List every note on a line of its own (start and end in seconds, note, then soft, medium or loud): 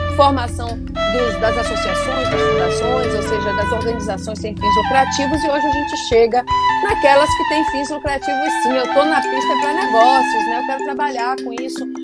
0.00 0.31 D5 medium
0.96 1.20 E5 medium
1.18 1.40 D5 medium
1.41 1.67 D5 medium
1.65 1.90 E5 medium
1.88 2.13 D5 medium
2.12 2.33 E5 medium
2.31 5.09 D3 medium
2.31 2.59 D5 medium
2.58 2.79 E5 medium
2.80 3.05 E5 medium
3.04 3.28 D5 medium
3.26 3.95 B4 medium
4.63 4.87 B5 medium
4.85 5.08 G5 medium
5.07 5.52 A5 medium
5.53 5.96 A5 medium
6.48 6.71 B5 medium
6.69 6.91 A5 medium
6.94 7.17 A5 medium
7.16 7.37 B5 medium
7.36 7.81 A5 medium
8.23 8.49 G5 medium
8.47 8.72 A5 medium
8.71 8.90 E5 medium
8.89 9.14 G5 medium
8.89 8.93 A5 medium
9.15 9.38 A5 medium
9.37 9.61 B5 medium
9.59 10.91 A5 medium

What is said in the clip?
formação dos, das associações, das fundações, ou seja, das organizações sem fins lucrativos, e hoje a gente chega naquelas que têm fins lucrativos sim. Eu estou na pista para negócios, né? Eu quero trabalhar com isso,